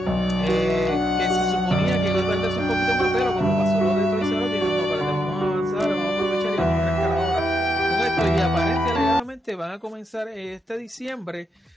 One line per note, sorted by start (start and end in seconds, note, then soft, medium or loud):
0.06 1.67 B1 soft
0.06 0.70 D5 medium
0.48 1.13 F#4 soft
0.68 0.90 E5 medium
0.88 1.54 D4 soft
0.88 1.73 F#5 medium
1.30 1.97 F#4 soft
1.71 2.41 F#2 soft
1.71 2.60 D5 medium
2.14 2.83 F#4 soft
2.59 3.24 D4 soft
2.59 3.22 G5 medium
3.00 3.40 F#4 soft
3.21 3.40 F#5 medium
3.41 4.97 G2 soft
3.41 4.23 E5 medium
3.81 4.45 F#4 soft
4.21 4.85 D4 soft
4.21 5.40 D5 medium
4.61 5.25 F#4 soft
5.01 5.64 D3 soft
5.41 6.04 F#4 soft
5.79 6.43 D4 soft
5.79 6.60 D5 medium
6.19 6.58 F#4 soft
6.58 8.14 E2 medium
6.58 7.18 E5 medium
6.97 7.62 G4 soft
7.19 7.39 F#5 medium
7.36 8.02 E4 soft
7.36 8.20 G5 medium
7.78 8.42 G4 soft
8.17 9.20 E2 medium
8.17 8.39 E5 medium
8.37 8.59 F#5 medium
8.57 9.19 E4 soft
8.57 8.78 G5 medium
8.76 8.97 B5 medium
8.95 9.20 C#4 soft
8.95 9.20 A5 medium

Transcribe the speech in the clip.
Eh, que se suponía que iba a tardarse un poquito más, pero como pasó lo de Toys R Us, dijeron, no, espérate, vamos a avanzar, vamos a aprovechar y vamos a arrancar ahora con esto. Y aparente y alegadamente van a comenzar este diciembre,